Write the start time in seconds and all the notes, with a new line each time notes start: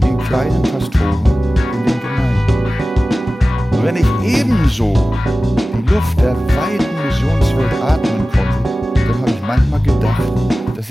0.02 A1 G3 B3 C#4 F#4, muted clean electric guitar stroke, kick, closed hi-hat, muted conga, low conga
0.19 G3 C#4 F#4 B4, closed hi-hat
0.32 G3 B3 C4 F#4, muted clean electric guitar stroke, closed hi-hat, high conga
0.40 C#4
0.50 B1, muted clean electric guitar stroke, closed hi-hat
0.64 muted clean electric guitar stroke, snare
0.80 muted clean electric guitar stroke, closed hi-hat, high conga, low conga
0.94 E2 G3 C#4 F#4 B4, kick, closed hi-hat, muted conga
1.12 muted clean electric guitar stroke, closed hi-hat, low conga
1.25 C#2 G3 B3 C#4 F#4 G4 B4, muted clean electric guitar stroke, kick, closed hi-hat, high conga
1.43 closed hi-hat
1.56 G3 C#4 F#4 C#5, kick, closed hi-hat, high conga
1.72 muted clean electric guitar stroke, closed hi-hat
1.87 muted clean electric guitar stroke, snare, muted conga, high conga
2.04 G3 C#4 F#4 C#5, closed hi-hat
2.17 B1, muted clean electric guitar stroke, open hi-hat, muted conga
2.35 G#1, muted clean electric guitar stroke, closed hi-hat
2.48 A1 G3 B3 C#4 F#4, muted clean electric guitar stroke, kick, closed hi-hat, muted conga, low conga
2.65 G3 C#4 F#4 B4, closed hi-hat
2.79 G3 B3 C#4 F#4, muted clean electric guitar stroke, closed hi-hat, muted conga, high conga
2.96 muted picked electric bass stroke, muted clean electric guitar stroke, kick, closed hi-hat
3.11 muted clean electric guitar stroke, snare, muted conga
3.27 muted clean electric guitar stroke, closed hi-hat, high conga, low conga
3.40 B1 G3 C#4 F#4 B4, kick, closed hi-hat
3.58 muted clean electric guitar stroke, closed hi-hat, low conga
3.72 A2 G3 B3 C#4 F#4, muted clean electric guitar stroke, snare, closed hi-hat, muted conga, high conga
3.90 closed hi-hat
4.03 A2 G3 C#4 F#4 C#5, kick, closed hi-hat, high conga
4.19 G2, muted clean electric guitar stroke, closed hi-hat
4.33 A2, muted clean electric guitar stroke, snare, muted conga, high conga
4.50 A1 G3 C#4 F#4 C#5, closed hi-hat
4.64 muted clean electric guitar stroke, kick, open hi-hat
4.81 G#1, muted clean electric guitar stroke, closed hi-hat
4.95 A1 G3 B3 C#4 E4, muted clean electric guitar stroke, kick, closed hi-hat, low conga
5.12 G3 C#4 F#4 B4, closed hi-hat
5.26 G3 B3 C#4 F#4, muted clean electric guitar stroke, closed hi-hat, high conga
5.43 B1, muted clean electric guitar stroke, closed hi-hat
5.57 muted clean electric guitar stroke, snare, muted conga
5.73 muted clean electric guitar stroke, high conga, low conga
5.87 E2 G3 C#4 F#4 B4, kick, closed hi-hat, muted conga
6.05 muted clean electric guitar stroke, closed hi-hat, low conga
6.17 C#2 G3 B3 C#4 F4 G4 C#5, muted clean electric guitar stroke, kick, closed hi-hat, muted conga, high conga
6.24 F#4
6.34 muted clean electric guitar stroke, closed hi-hat
6.49 G3 C#4 F#4 C#5, kick, closed hi-hat, muted conga, high conga
6.65 muted clean electric guitar stroke, closed hi-hat
6.79 muted clean electric guitar stroke, snare, muted conga, high conga
6.97 G3 C#4 F#4 C#5, closed hi-hat
7.10 B1, muted clean electric guitar stroke, open hi-hat, muted conga
7.28 G#1, muted clean electric guitar stroke, closed hi-hat
7.41 A1 G3 B3 C#4 E4, muted clean electric guitar stroke, kick, closed hi-hat, low conga
7.59 G3 C#4 F#4 B4, closed hi-hat
7.71 G3 B3 C#4 F#4, muted clean electric guitar stroke, closed hi-hat, muted conga, high conga
7.89 muted clean electric guitar stroke, muted picked electric bass stroke, kick, closed hi-hat
8.02 muted clean electric guitar stroke, snare, muted conga
8.19 muted clean electric guitar stroke, closed hi-hat, high conga, low conga
8.33 B1 G3 C#4 F#4 B4, kick, closed hi-hat
8.50 muted clean electric guitar stroke, closed hi-hat, low conga
8.64 G3 B3 C#4 F#4, muted clean electric guitar stroke, closed hi-hat, high conga
8.82 muted picked electric bass stroke, closed hi-hat
8.95 A1 G3 C#4 F#4 C#5, kick, closed hi-hat, muted conga, high conga
9.13 muted clean electric guitar stroke, closed hi-hat
9.27 muted clean electric guitar stroke, snare, high conga
9.43 G3 C#4 F#4 C#5
9.57 C#2, muted clean electric guitar stroke, kick, open hi-hat, muted conga
9.74 G#1, muted clean electric guitar stroke, closed hi-hat
9.88 A1 G3 B3 C#4 F#4, muted clean electric guitar stroke, kick, closed hi-hat, low conga
10.05 G3 C#4 F#4 B4, closed hi-hat
10.18 G3 B3 C#4 F#4, muted clean electric guitar stroke, closed hi-hat, high conga
10.35 B1, muted clean electric guitar stroke, closed hi-hat
10.50 muted clean electric guitar stroke, snare, muted conga
10.67 muted clean electric guitar stroke, closed hi-hat, high conga, low conga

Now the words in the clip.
den kleinen Pastoren in den Gemeinden. Und wenn ich ebenso die Luft der weiten Missionswelt atmen konnte, dann habe ich manchmal gedacht, dass